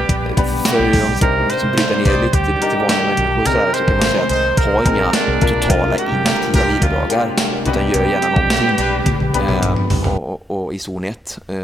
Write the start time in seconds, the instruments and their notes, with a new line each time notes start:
Already playing: analog synth pad C3 G3 G4 B4 D5, grand piano C3 B3 D4 B4, alto saxophone G4
0.09 fingered electric bass A#1, kick, closed hi-hat
0.37 fingered electric bass B1, grand piano B3 D4 G4 B4, kick, closed hi-hat
0.65 alto saxophone G4, snare, closed hi-hat, tambourine
0.79 fingered electric bass B1
0.93 fingered electric bass A#1, kick, open hi-hat
1.07 fingered electric bass B1
1.21 fingered electric bass C2, grand piano C3 D4 D#4 G4 C5, analog synth pad C3 D#3 D5, alto saxophone A#4, kick, closed hi-hat
1.50 alto saxophone C5, closed hi-hat
1.63 fingered electric bass C3
1.77 snare, closed hi-hat, tambourine
2.05 fingered electric bass C2, horn section G3 D#4 D5, alto saxophone C5, kick, closed hi-hat
2.33 fingered electric bass D2, alto saxophone G4, kick, closed hi-hat
2.61 grand piano D4 D#4 G4 A#4, closed hi-hat
2.89 alto saxophone G4, snare, closed hi-hat, tambourine
3.17 fingered electric bass B1, closed hi-hat
3.45 fingered electric bass C2, grand piano C3 C4 D#4 G#4 A#4, analog synth pad G#3 G#4 A#4, alto saxophone A#4, closed hi-hat
3.74 alto saxophone C5, closed hi-hat
3.88 fingered electric bass G#1, kick
4.01 snare, closed hi-hat, tambourine
4.29 fingered electric bass C2, horn section G#3 D#4 C5, alto saxophone C5, closed hi-hat
4.57 fingered electric bass C2, alto saxophone A#4, kick, closed hi-hat
4.85 fingered electric bass A#1, grand piano C4 D#4 G#4 A#4, kick, closed hi-hat
5.13 alto saxophone D4, snare, closed hi-hat, tambourine
5.28 fingered electric bass C2
5.41 fingered electric bass C2, grand piano C3 A#3 D4 F4 A#4, analog synth pad D4 F4, kick, closed hi-hat
5.56 fingered electric bass B1
5.70 fingered electric bass C2, alto saxophone F4, kick, closed hi-hat
5.98 alto saxophone G4, closed hi-hat
6.12 fingered electric bass C3
6.26 snare, closed hi-hat, tambourine
6.54 fingered electric bass C2, horn section F3 D4 A#4, alto saxophone G4, kick, closed hi-hat
6.82 fingered electric bass D2, alto saxophone F4, kick, closed hi-hat
7.10 grand piano A#3 D4 F4 G4, closed hi-hat
7.38 snare, closed hi-hat, tambourine
7.66 fingered electric bass C2, grand piano C3 B3 D4 G4 B4, analog synth pad G4 B4, alto saxophone G4, closed hi-hat
7.94 fingered electric bass C2, closed hi-hat
8.22 closed hi-hat
8.36 fingered electric bass B1, kick
8.50 snare, closed hi-hat, tambourine
8.78 fingered electric bass B1, horn section G3 D4 B4, closed hi-hat
9.06 kick, closed hi-hat, high tom
9.20 fingered electric bass A#1, high tom
9.34 fingered electric bass B1, grand piano B3 D4 G4 B4, closed hi-hat
9.48 fingered electric bass B1, mid tom
9.62 fingered electric bass A#1, closed hi-hat, mid tom
9.76 mid tom
9.90 fingered electric bass B1, floor tom, open hi-hat
10.04 fingered electric bass B1, floor tom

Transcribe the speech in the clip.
för om vi ska liksom bryta ner lite till, till vanliga människor så, här, så kan man säga att ha inga totala inaktiva vilodagar utan gör gärna någonting Mm. Ehm, och, och, och i zon 1.